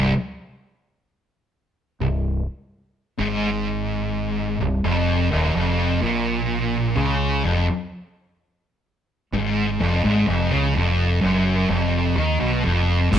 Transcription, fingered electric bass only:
0.00 0.11 C1 medium
2.01 2.45 C1 medium
3.20 4.57 G#1 loud
4.61 4.82 C1 medium
4.84 5.28 F1 medium
5.33 5.54 D#1 medium
5.54 5.98 F1 medium
6.03 6.93 A#1 medium
6.97 7.41 C#2 loud
7.44 7.66 F1 medium
9.33 9.77 G#1 medium
9.81 10.03 F1 loud
10.04 10.26 G#1 loud
10.28 10.50 F1 loud
10.52 10.74 C#2 medium
10.76 11.20 F1 medium
11.23 11.67 F#1 medium
11.70 12.14 F1 medium
12.17 12.39 D#2 medium
12.41 12.64 B1 medium
12.65 13.09 F1 medium
13.13 13.19 G#1 medium

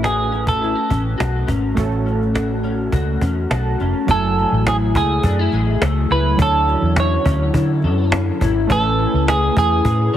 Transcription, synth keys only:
0.00 1.72 A3 medium
0.00 1.75 C#4 medium
0.00 1.74 F#4 medium
0.00 1.75 B4 medium
1.75 4.03 A3 medium
1.75 4.04 C#4 medium
1.75 4.05 F#4 medium
1.79 4.05 A4 medium
3.50 4.04 A5 medium
4.06 6.34 F#3 medium
4.06 6.35 A3 medium
4.06 6.36 E4 medium
4.11 6.37 G#5 medium
6.36 8.64 F#3 medium
6.36 8.65 D4 medium
6.36 8.66 E4 medium
6.41 8.67 C#5 medium
8.67 10.16 A3 medium
8.67 10.16 C#4 medium
8.67 10.16 G#5 medium
8.72 10.16 B4 medium

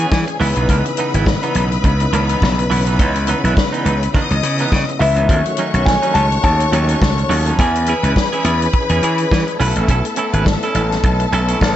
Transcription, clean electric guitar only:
0.00 0.09 B3 medium
0.11 muted clean electric guitar stroke soft
0.28 muted clean electric guitar stroke soft
0.40 0.57 E3 medium
0.40 0.56 B3 medium
0.40 0.56 E4 medium
0.56 0.68 E3 medium
0.56 0.67 B3 medium
0.56 0.67 D#4 medium
0.69 0.90 E3 medium
0.69 0.85 B3 medium
0.69 0.84 D#4 medium
0.85 muted clean electric guitar stroke soft
0.98 1.11 E3 medium
0.98 1.12 B3 medium
0.98 1.12 D#4 medium
1.14 1.26 E3 soft
1.14 1.25 B3 soft
1.14 1.25 E4 medium
1.43 1.54 E3 medium
1.43 1.55 B3 medium
1.43 1.56 D#4 medium
1.55 1.69 E3 medium
1.55 1.69 B3 medium
1.55 1.70 D#4 medium
1.72 muted clean electric guitar stroke medium
1.84 muted clean electric guitar stroke soft
2.01 muted clean electric guitar stroke soft
2.13 2.29 E3 medium
2.13 2.29 B3 medium
2.13 2.27 D#4 medium
2.29 2.40 E3 medium
2.29 2.40 B3 medium
2.29 2.39 D#4 medium
2.58 muted clean electric guitar stroke soft
2.70 2.87 E3 medium
2.70 2.86 B3 medium
2.70 2.86 E4 medium
2.86 2.98 E3 medium
2.86 2.97 B3 medium
2.86 2.97 D#4 medium
2.99 3.16 E3 medium
2.99 3.16 B3 medium
2.99 3.14 D#4 medium
3.15 muted clean electric guitar stroke soft
3.28 3.41 E3 medium
3.28 3.42 B3 medium
3.28 3.42 D#4 medium
3.44 3.56 E3 medium
3.44 3.55 B3 medium
3.44 3.55 E4 medium
3.57 muted clean electric guitar stroke soft
3.72 3.84 E3 medium
3.72 3.85 B3 medium
3.72 3.85 D#4 medium
3.85 3.99 E3 medium
3.85 3.99 B3 medium
3.85 4.00 D#4 medium
4.14 4.35 E3 medium
4.14 4.31 B3 medium
4.14 4.30 D#4 medium
4.31 muted clean electric guitar stroke soft
4.44 muted clean electric guitar stroke soft
4.60 4.71 E3 soft
4.60 4.71 B3 medium
4.60 4.70 D#4 medium
4.89 muted clean electric guitar stroke soft
5.01 5.18 E3 medium
5.01 5.17 B3 loud
5.01 5.17 E4 medium
5.17 5.28 E3 medium
5.17 5.28 B3 medium
5.17 5.27 D#4 medium
5.29 5.50 F#3 medium
5.29 5.46 C#4 medium
5.29 5.44 D#4 medium
5.46 muted clean electric guitar stroke soft
5.58 5.72 F#3 medium
5.58 5.72 C#4 medium
5.58 5.72 D#4 medium
5.74 5.86 F#3 soft
5.74 5.85 C#4 soft
5.74 5.85 F#4 medium
5.87 muted clean electric guitar stroke soft
6.02 6.14 F#3 medium
6.02 6.15 C#4 medium
6.02 6.16 D#4 medium
6.15 6.29 F#3 medium
6.15 6.29 C#4 medium
6.15 6.30 D#4 medium
6.31 muted clean electric guitar stroke soft
6.43 muted clean electric guitar stroke soft
6.60 muted clean electric guitar stroke soft
6.73 6.89 F#3 medium
6.73 6.88 C#4 medium
6.73 6.87 D#4 medium
6.88 7.00 F#3 medium
6.88 7.00 C#4 medium
6.88 6.99 D#4 medium
7.18 muted clean electric guitar stroke soft
7.30 7.47 F#3 medium
7.30 7.46 C#4 medium
7.30 7.46 F#4 medium
7.47 7.58 F#3 medium
7.47 7.58 C#4 medium
7.47 7.57 D#4 medium
7.59 7.76 C#4 medium
7.59 7.75 E4 medium
7.59 7.74 G#4 medium
7.75 muted clean electric guitar stroke soft
7.88 8.01 C#4 medium
7.88 8.02 E4 medium
7.88 8.02 G#4 medium
8.04 8.15 C#4 soft
8.04 8.15 E4 medium
8.04 8.14 B4 medium
8.17 muted clean electric guitar stroke soft
8.33 8.43 C#4 medium
8.33 8.44 E4 medium
8.33 8.45 G#4 medium
8.45 8.58 C#4 medium
8.45 8.59 E4 medium
8.45 8.59 G#4 medium
8.61 muted clean electric guitar stroke medium
8.74 muted clean electric guitar stroke soft
8.90 9.01 C#4 medium
8.90 9.01 E4 medium
8.90 9.00 G#4 medium
9.02 9.20 C#4 medium
9.02 9.19 E4 medium
9.02 9.18 G#4 loud
9.19 muted clean electric guitar stroke soft
9.32 muted clean electric guitar stroke soft
9.47 muted clean electric guitar stroke soft
9.60 9.77 C#4 medium
9.60 9.76 E4 medium
9.60 9.76 B4 loud
9.76 9.88 C#4 medium
9.76 9.87 E4 medium
9.76 9.87 A4 medium
9.90 10.06 C#4 medium
9.90 10.06 E4 medium
9.90 10.04 A4 medium
10.05 muted clean electric guitar stroke soft
10.17 10.31 C#4 medium
10.17 10.31 E4 medium
10.17 10.32 A4 medium
10.33 10.45 C#4 soft
10.33 10.45 E4 soft
10.33 10.44 B4 medium
10.47 muted clean electric guitar stroke soft
10.64 10.74 C#4 medium
10.64 10.75 E4 medium
10.64 10.75 A4 medium
10.75 10.88 C#4 medium
10.75 10.89 E4 medium
10.75 10.89 A4 medium
11.05 muted clean electric guitar stroke soft
11.20 muted clean electric guitar stroke medium
11.33 11.49 C#4 medium
11.33 11.48 E4 medium
11.33 11.47 A4 medium
11.48 11.60 C#4 medium
11.48 11.59 E4 medium
11.48 11.59 A4 medium
11.61 muted clean electric guitar stroke soft

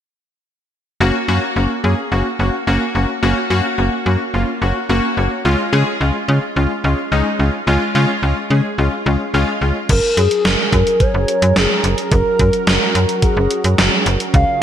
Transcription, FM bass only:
1.00 1.11 F#1 loud
1.28 1.39 F#2 loud
1.56 1.67 F#1 loud
1.84 1.95 F#2 loud
2.12 2.22 F#1 loud
2.39 2.50 F#1 loud
2.67 2.78 F#1 loud
2.95 3.06 F#1 medium
3.23 3.34 F#1 loud
3.50 3.61 F#2 medium
3.78 3.89 F#1 medium
4.06 4.17 F#2 loud
4.34 4.45 F#1 medium
4.62 4.72 F#1 loud
4.89 5.00 F#1 loud
5.17 5.28 F#1 loud
5.45 5.56 C#2 loud
5.73 5.84 C#3 loud
6.01 6.11 C#2 loud
6.28 6.39 C#3 loud
6.56 6.67 C#2 loud
6.84 6.95 C#2 loud
7.12 7.22 C#2 loud
7.39 7.50 C#2 loud
7.67 7.78 C#2 loud
7.95 8.06 C#3 loud
8.23 8.33 C#2 loud
8.50 8.61 C#3 loud
8.78 8.89 C#2 loud
9.06 9.17 C#2 loud
9.34 9.45 C#2 loud
9.61 9.72 C#2 medium
9.89 10.00 F#1 loud
10.17 10.28 F#2 loud
10.45 10.56 F#1 loud
10.73 10.83 F#2 loud
11.14 11.25 F#1 loud
11.42 11.53 F#2 loud
11.56 11.67 F#1 loud
11.84 11.95 F#1 loud
12.12 12.22 F#1 loud
12.40 12.50 F#2 loud
12.67 12.78 F#1 loud
12.95 13.06 F#2 loud
13.37 13.47 F#1 loud
13.64 13.75 F#2 medium
13.78 13.89 F#1 loud
14.06 14.17 F#1 loud
14.34 14.45 C#2 loud

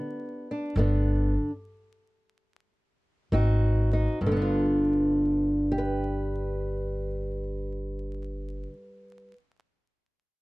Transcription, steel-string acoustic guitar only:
0.00 0.71 D3 medium
0.00 0.73 B3 soft
0.00 0.50 D4 soft
0.00 3.33 G4 medium
0.51 0.74 D4 soft
0.77 1.49 G2 medium
0.77 1.50 D3 medium
0.77 1.34 B3 medium
0.77 1.50 D4 medium
3.32 4.15 G#2 medium
3.32 4.18 C4 medium
3.32 3.92 D#4 medium
3.32 4.19 F#4 medium
3.93 4.18 D#4 medium
4.21 8.68 G2 medium
4.26 8.73 D3 medium
4.32 5.71 B3 medium
4.37 5.78 D4 medium
4.42 8.88 F4 medium
5.72 9.32 G4 medium
5.78 9.36 B4 medium

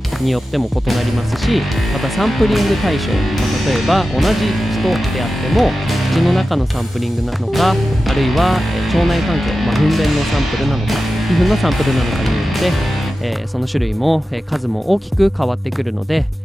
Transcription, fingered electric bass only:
0.87 1.38 D1 medium
1.43 1.69 G1 loud
1.72 2.22 A1 loud
2.25 2.52 C2 loud
2.54 3.33 G#1 loud
3.38 3.88 D1 medium
3.92 4.19 D1 medium
4.20 5.00 A1 medium
5.05 5.55 F1 loud
5.59 5.85 G1 loud
5.86 6.37 C2 medium
7.54 8.05 D1 medium
8.09 8.36 G1 loud
8.38 8.88 A1 medium
8.92 9.19 C2 medium
9.21 10.00 G#1 loud
10.05 10.55 D1 loud
10.60 10.86 D1 medium
10.88 11.67 A1 medium
11.72 12.22 F1 loud
12.27 12.53 G1 loud
12.55 13.05 C2 medium

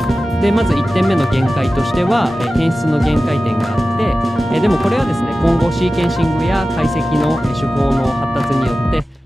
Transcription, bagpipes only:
0.00 9.00 A#2 medium
0.00 9.00 A#3 medium
0.09 0.18 A#4 loud
0.18 0.23 C5 medium
0.23 0.70 A#4 loud
0.70 0.84 D5 loud
0.84 0.90 D#5 medium
0.84 0.88 F5 medium
0.90 1.05 D5 loud
1.05 1.09 F5 loud
1.09 1.30 D5 loud
1.30 1.42 F5 medium
1.42 1.46 G5 medium
1.46 1.59 D5 medium
1.59 1.72 D#5 medium
1.72 1.75 C5 medium
1.72 1.91 D5 loud
1.91 2.07 D#5 loud
2.07 2.11 G5 medium
2.11 2.26 F5 medium
2.26 2.31 D5 medium
2.26 2.29 G5 medium
2.31 2.47 D#5 loud
2.47 3.03 F5 loud
2.47 2.51 G5 loud
3.03 3.08 G5 medium
3.08 3.13 F5 medium
3.13 3.66 D#5 medium
3.66 3.74 D#5 medium
3.66 3.69 F5 medium
3.74 4.36 D5 medium
4.36 4.67 A#4 medium
4.67 4.97 G4 medium
4.97 5.59 G#4 medium
5.59 6.16 A#4 medium
6.16 6.21 C5 medium
6.21 6.78 A#4 medium
6.78 6.82 D5 medium
6.82 7.38 C5 medium
7.38 7.44 F5 medium
7.44 7.97 D#5 loud
7.97 8.05 D#5 medium
7.97 8.00 F5 medium
8.05 8.62 D5 medium
8.62 9.00 D#5 loud
8.62 8.66 F5 loud

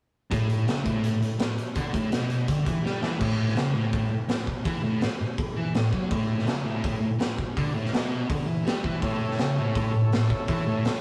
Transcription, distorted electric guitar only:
0.30 0.66 A2 loud
0.67 0.83 C#3 loud
0.84 1.19 A2 medium
1.21 1.35 A2 medium
1.39 1.54 A2 medium
1.76 1.93 D3 loud
1.93 2.11 A2 loud
2.12 2.47 B2 loud
2.48 2.65 D3 loud
2.65 2.83 E3 medium
2.83 3.01 G3 loud
3.02 3.19 E3 loud
3.20 3.55 A2 loud
3.55 3.73 C#3 loud
3.74 4.08 A2 medium
4.10 4.25 A2 medium
4.28 4.43 A2 medium
4.64 4.82 E3 loud
4.84 5.01 A2 loud
5.03 muted distorted electric guitar stroke medium
5.21 muted distorted electric guitar stroke medium
5.56 5.73 E3 loud
5.75 5.89 A2 medium
5.93 6.10 F#3 loud
6.11 6.46 A2 loud
6.47 6.64 C#3 loud
6.65 7.00 A2 loud
7.01 7.16 A2 medium
7.19 7.34 A2 medium
7.57 7.74 D3 loud
7.74 7.92 A2 loud
7.93 8.28 B2 loud
8.30 8.47 D3 medium
8.47 8.65 E3 loud
8.65 8.83 G3 loud
8.84 9.01 E3 loud
9.01 9.37 A2 loud
9.39 9.56 C#3 loud
9.59 9.93 A2 medium
9.94 10.08 A2 medium
10.13 10.27 A2 medium
10.49 10.66 E3 loud
10.66 10.84 A2 loud
10.85 muted distorted electric guitar stroke medium

